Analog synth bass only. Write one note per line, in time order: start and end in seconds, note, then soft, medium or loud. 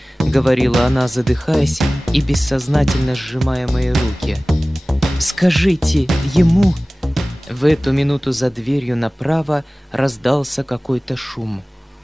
0.20 0.49 D#2 loud
0.60 0.70 C#2 medium
0.74 0.93 C#2 loud
1.54 1.73 D#2 loud
1.81 2.00 C#2 loud
2.08 2.55 A#1 loud
2.75 2.90 C#2 medium
2.88 3.07 A#1 loud
3.68 3.96 A#1 loud
3.95 4.14 C#2 medium
4.22 4.41 C#2 medium
4.49 4.77 D#2 loud
4.89 4.98 C#2 medium
5.03 5.22 C#2 loud
5.82 6.02 D#2 loud
6.09 6.28 C#2 loud
6.36 6.84 A#1 loud
7.03 7.13 C#2 medium
7.17 7.36 A#1 loud
7.70 7.98 C#2 loud
7.97 8.16 D#2 loud
8.23 8.42 C#2 medium
8.50 8.69 B1 medium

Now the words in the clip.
говорила она, задыхаясь и бессознательно сжимая мои руки. «Скажите ему...» В эту минуту за дверью направо раздался какой-то шум.